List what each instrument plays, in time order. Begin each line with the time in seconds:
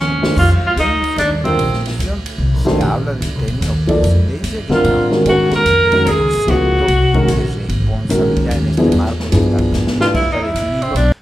Already playing: upright bass D#2
0.00 tenor saxophone C#4
0.22 grand piano D#3 A3 D4 G4 C5, muted upright bass stroke, snare
0.37 upright bass F2, tenor saxophone F4, kick, crash
0.62 muted upright bass stroke
0.67 tenor saxophone F4
0.76 upright bass D2, tenor saxophone D#4, hi-hat pedal, ride
1.04 ride
1.18 upright bass D#2, tenor saxophone D4, hi-hat pedal, ride
1.44 grand piano D3 G3 C4 F4 A#4, tenor saxophone C4, ride
1.58 upright bass A#1, ride
1.73 snare
1.85 snare, ride
1.99 upright bass D2, hi-hat pedal, ride
2.26 ride
2.38 upright bass C2
2.53 upright bass A#1
2.65 upright bass F1, grand piano D#3 A3 D4 G4 C5, snare
2.81 upright bass A#1, ride
3.21 upright bass D2, hi-hat pedal, ride
3.35 upright bass C2
3.48 upright bass A#1, ride
3.61 upright bass D#2, snare, hi-hat pedal, ride
3.87 grand piano F3 A#3 D#4 A4 D5, kick, ride
4.03 upright bass F2, ride
4.28 muted upright bass stroke
4.43 upright bass G2, hi-hat pedal, ride
4.69 grand piano D3 G3 C4 F4 A#4, muted upright bass stroke, snare
4.74 tenor saxophone F4
4.84 upright bass A2, ride
5.10 grand piano D#3 G#3 C#4 F#4 A#4, snare
5.25 upright bass G#2, tenor saxophone F#4, ride
5.51 muted upright bass stroke, snare, ride
5.55 tenor saxophone A#4
5.65 upright bass F2, hi-hat pedal, ride
5.92 grand piano D#3 G#3 C#4 F#4 A#4, ride
6.06 upright bass D#2, tenor saxophone G#4, hi-hat pedal, ride
6.19 upright bass C#2
6.33 upright bass G#1, ride
6.47 upright bass C#2, grand piano F3 A#3 D#4 G#4 C5, tenor saxophone F#4, ride
6.88 upright bass C2, ride
7.14 grand piano D#3 G#3 C#4 F#4 A#4, kick, ride
7.28 upright bass A#1, hi-hat pedal, ride
7.69 upright bass G#1, ride
7.95 muted upright bass stroke
8.09 upright bass A#1, grand piano D#3 G#3 C#4 F#4 A#4, hi-hat pedal, ride
8.36 muted upright bass stroke, kick, ride
8.50 upright bass D#2, hi-hat pedal, ride
8.77 grand piano F3 B3 D4 E4 G#4, ride
8.91 upright bass E2, ride
9.06 snare
9.20 snare
9.32 upright bass G2, grand piano F3 B3 D4 E4 G#4, snare, hi-hat pedal, ride
9.58 kick, ride
9.72 upright bass G#2, snare, hi-hat pedal
9.87 snare
9.99 grand piano E3 A3 D4 G4 B4, tenor saxophone F4, snare
10.14 upright bass E2, tenor saxophone E4, kick, crash
10.32 tenor saxophone D#4
10.43 tenor saxophone E4
10.55 upright bass A1, hi-hat pedal, ride
10.82 tenor saxophone C4, ride
10.94 upright bass B1, tenor saxophone D4, hi-hat pedal, ride